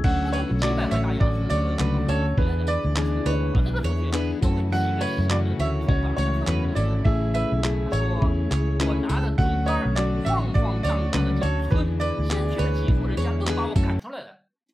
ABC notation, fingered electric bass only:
X:1
M:4/4
L:1/16
Q:"Swing 16ths" 1/4=103
K:Dlyd
V:1 name="Fingered electric bass" clef=bass
D,,3 B,,,3 A,,,2 A,,,2 D,,2 C,,2 D,,2 | E,,3 D,,3 D,,2 B,,,2 E,,4 F,,2- | F,,3 F,,3 D,,2 C,,2 C,,2 E,,2 G,,,2 | A,,,3 B,,,3 A,,,2 E,,2 C,,4 C,,2 |
D,,3 B,,,3 A,,,2 A,,,2 D,,2 C,,2 D,,2 | E,,3 D,,3 D,,2 B,,,2 E,,4 F,,2 |]